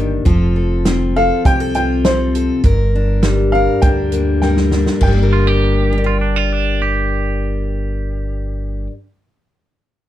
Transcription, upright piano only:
1.16 F5
1.46 G5
1.75 G5
2.05 C5
3.52 F5
3.82 G5
4.42 G5
5.03 G5

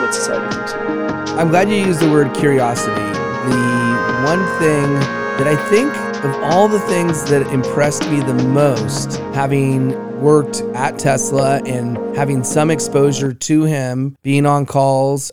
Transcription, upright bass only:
1.09 F1
2.39 A#1
2.76 A#1
3.13 F1
3.51 A#1
4.09 F1
5.01 A#1
7.09 F1
8.39 A#1
8.76 C#2
9.13 F1
9.51 A#1
12.51 A#1

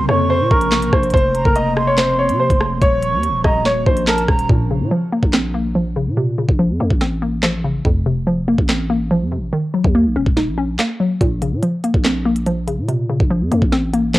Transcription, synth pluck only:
4.50 A#2
4.71 C#3
4.91 F3
5.12 A#3
5.33 C4
5.54 A#3
5.75 F3
5.96 C#3
6.17 C3
6.38 C#3
6.59 F3
6.80 A#3
7.01 C4
7.22 A#3
7.43 F3
7.64 C#3
7.85 F2
8.06 C3
8.27 F3
8.48 A#3
8.69 C4
8.90 A#3
9.11 F3
9.32 C3
9.53 D#3
9.74 F#3
9.95 A#3
10.16 C#4
10.37 D#4
10.58 C#4
10.79 A#3
11.00 F#3
11.21 A#2
11.42 C#3
11.63 F3
11.84 A#3
12.05 C4
12.25 A#3
12.47 F3
12.67 C#3
12.88 C3
13.10 C#3
13.30 F3
13.52 A#3
13.72 C4
13.93 A#3
14.14 F3

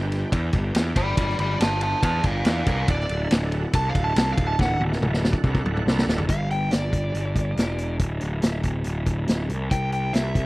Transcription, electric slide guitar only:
0.97 D5 B5
1.18 D5 B5
1.40 D5 B5
1.61 F5 A5
1.83 F5 A5
2.03 F5 A5
2.26 D5 F5
2.47 D5 F5
2.68 D5 F5
2.91 D5
3.75 A5
3.89 F5
4.04 A5
4.18 A5
4.32 F5
4.47 A5
4.61 F#5
6.30 F5
6.51 G5
6.72 D5
9.71 G5
9.93 G5
10.13 E5

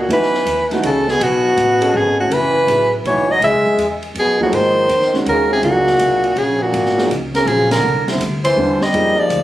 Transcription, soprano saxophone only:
0.00 F#4
0.13 B4
0.86 A4
1.10 G#4
1.23 F#4
1.96 G#4
2.20 F#4
2.34 B4
3.07 C#5
3.31 D#5
3.44 E5
4.19 G#4
4.43 F#4
4.55 C5
5.29 A#4
5.53 G#4
5.64 F#4
6.38 G#4
6.62 F#4
7.35 A#4
7.48 G#4
7.72 A#4
8.45 C5
8.83 D#5
9.19 D5

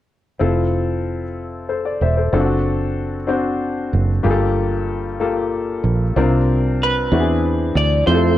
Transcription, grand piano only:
0.39 C4 E4 F4 A4
1.69 A4 C5
1.85 D5
2.02 C5 E5
2.17 A4 C5
2.33 C4 D4 F4 A4
2.40 F#4
3.27 C4 D4 F#4 C5
4.23 G2 A#3 F4 G4 G#4
4.31 A4
5.20 A#3 F4 G4 A4
6.16 C3 C4 D4 F4 A#4
7.12 E3 C4 D4 E4 F#4
7.19 G#4
8.07 C4 E4 F4 G4
8.15 A4

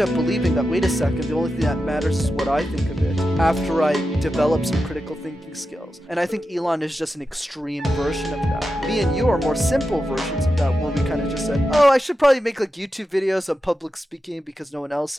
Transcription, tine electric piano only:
Already playing: B2 B3 E4 A4
0.05 B2 B3 E4 B4
0.44 B2 B3 E4 A4
1.61 F#3 C#4 E4 A4
3.17 F#3 C#4 E4 A4
3.56 F#3 C#4 E4 F#4
4.34 B2 A3 E4 C#5
7.84 E3 C#4 G#4 A4
8.82 E3 C#4 G#4 B4
9.01 E3 C#4 G#4 B4
10.96 E3 C#4 G#4 A4

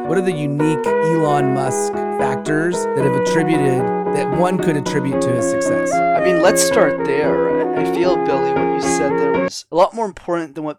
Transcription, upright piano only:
0.05 B3 F#4 D5
0.31 B3 F#4 D5
0.59 B3 F#4 B4
0.86 G#3 E4 B4
1.12 G#3 E4 B4
1.39 G#3 E4 F#4
1.66 G#3 E4 B4
1.93 G#3 E4 F#4
2.19 G#3 E4 B4
2.46 G#3 E4 F#4
2.73 G#3 E4 B4
3.00 F#3 D#4 B4
3.26 F#3 D#4 B4
3.53 F#3 D#4 B4
3.79 F#3 D#4 B4
4.06 F#3 D#4 B4
4.32 F#3 D#4 G#4
4.59 F#3 D#4 F#4
4.86 F#3 D#4 B4
5.12 F3 C#4 G#4
5.38 F3 C#4 F4
5.65 F3 C#4 D#4
5.92 F3 C#4 G#4
6.18 F3 C#4 G#4
6.45 F3 C#4 G#4
6.71 F3 C#4 B4
6.98 F3 C#4 G#4
7.23 F3 C#4 G#4
7.50 F3 C#4 D#4
7.77 F3 C#4 A#4
8.03 F3 C#4 F4
8.30 F3 C#4 B4
8.56 F3 C#4 A#4
8.82 F3 C#4 G#4 F5
9.09 F3 C#4 G#4
9.34 F#3 C#4 A#4

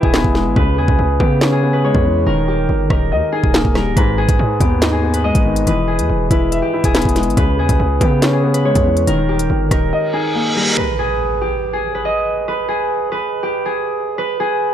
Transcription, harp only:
Already playing: B4 D#5
0.04 G#4
0.56 B4
0.78 G#4
1.20 G4
1.52 G#4
1.73 B4
1.84 C#5
2.26 A#4
2.48 G4
2.90 A#4
3.32 G#4
3.75 A#4
3.96 B4
4.18 G#4
4.60 G4
4.92 G#4
5.14 B4
5.24 D#5
5.67 B4
5.88 G#4
6.31 B4
6.62 G4
6.85 G#4
7.37 B4
7.59 G#4
8.01 G4
8.33 G#4
8.54 B4
8.65 C#5
9.07 A#4
9.29 G4
9.71 A#4
10.13 G#4
10.56 A#4
10.77 B4
10.99 G#4
11.41 G4
11.73 G#4
11.95 B4
12.05 D#5
12.48 B4
12.68 G#4
13.12 B4
13.43 G4
13.65 G#4
14.18 B4
14.40 G#4

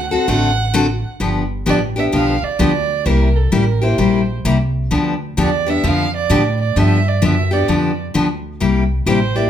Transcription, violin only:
Already playing: F#5
0.12 F#5
1.69 D5
1.99 E5
2.15 F5
2.44 D5
3.08 A#4
3.36 A4
3.54 A#4
3.83 C5
5.40 D5
5.70 E5
5.87 F5
6.17 D5
6.62 D5
6.78 E5
7.09 D5
7.24 E5
7.53 D5
9.08 C5
9.36 D5

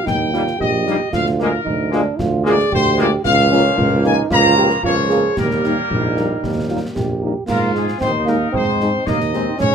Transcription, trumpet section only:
0.06 G5
0.61 D#5
1.14 F5
1.41 A#4
2.46 D5
2.73 C5
2.99 D5
3.25 F5
4.06 G#5
4.32 A#5
4.84 C#5
5.38 A#4
7.50 A#4
7.76 G#4
8.01 C5
8.28 A#4
8.54 C5
9.06 D#5
9.60 C#5

